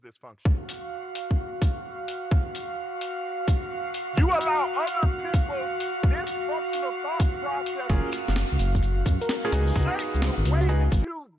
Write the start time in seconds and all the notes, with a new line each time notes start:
0.45 F#4 F5, kick
0.69 open hi-hat
1.15 open hi-hat
1.31 kick
1.62 kick, open hi-hat
2.08 open hi-hat
2.31 kick
2.55 open hi-hat
3.01 open hi-hat
3.48 kick, open hi-hat
3.94 open hi-hat
4.17 kick
4.41 open hi-hat
4.87 open hi-hat
5.03 kick
5.34 kick, open hi-hat
5.80 open hi-hat
6.03 kick
6.27 open hi-hat
6.73 open hi-hat
7.20 kick, open hi-hat
7.66 open hi-hat
7.89 F#1 A#3 C#4 F4 G#4, kick, closed hi-hat, cabasa
8.12 finger snap, open hi-hat, cabasa
8.28 F#1, snare, cabasa
8.36 finger snap, snare, closed hi-hat, cabasa
8.52 C#2
8.59 F#1, open hi-hat, cabasa
8.75 kick, cabasa
8.83 closed hi-hat, cabasa
9.06 F#2, kick, open hi-hat, cabasa
9.21 A#4, closed hi-hat, cabasa
9.29 snare, closed hi-hat, cabasa
9.45 A#3 C#4 F4 G#4
9.52 C#2 B3 D#4 F#4 G#4, open hi-hat, cabasa
9.68 closed hi-hat, cabasa
9.76 C#2 B3 D#4 F#4 G#4, kick, closed hi-hat, cabasa
9.99 finger snap, open hi-hat, cabasa
10.14 C#2, cabasa
10.22 finger snap, snare, closed hi-hat, cabasa
10.38 G#1
10.45 C#2, open hi-hat, cabasa
10.61 F#4, cabasa
10.69 B3 D#4 F#4 G#4, closed hi-hat, cabasa
10.92 G#1, kick, open hi-hat, cabasa